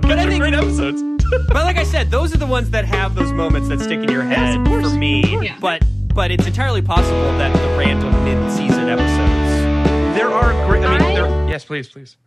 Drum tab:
HH |o---o---o---o---|o---o---o---o---|o---o---o---o---|o---o---o---o---|
SD |----r-------r---|----r-------r---|----o-------o---|----o------oo---|
BD |o-------o-o-----|o-------o-------|o-------o-o-----|o-------o-------|

HH |o---o---o---o---|
SD |----o------oo---|
BD |o-------o-o-----|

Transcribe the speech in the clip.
But I think- great episodes. but like I said, those are the ones that have those moments that stick in your head of course, for me. of course. Yeah. But but it's entirely possible that the random mid-season episodes. there are great. I mean, I- there, yes, please, please.